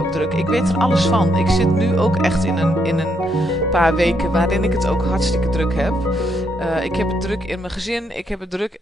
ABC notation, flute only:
X:1
M:3/4
L:1/16
Q:1/4=105
K:B
V:1 name="Flute"
z3 d' z f d' z3 f z | z3 d' z f d' z3 f z | z3 d' z a d' z3 a z | z3 d' z a d' z3 a z |
a2 z8 z2 |]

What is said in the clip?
ook druk. Ik weet er alles van. Ik zit nu ook echt in een, in een paar weken waarin ik het ook hartstikke druk heb. Uh, ik heb het druk in mijn gezin, ik heb het druk